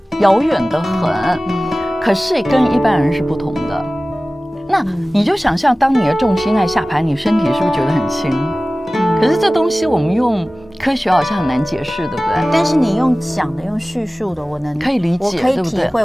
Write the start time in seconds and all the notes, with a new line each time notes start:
0.12 E4
0.22 E4
0.30 E4
0.40 E4
0.51 E4
0.59 E4
0.71 E4
0.84 F#4
0.93 F#4
1.05 F#4
1.15 F#4
1.23 F#4
1.32 F#4
1.49 F#4
1.72 E4
2.45 D3
2.49 D4
3.56 E4
5.95 A4
6.37 F#4
6.82 F4
6.93 E4
7.26 E4
7.45 D4
7.61 D4
7.75 E4
7.90 F#4
8.31 E4
8.87 B4
8.93 A3 A4
11.12 D5
11.21 B4
11.88 B4
12.17 A4
12.35 E3
12.42 D4
12.65 D#4
12.79 E4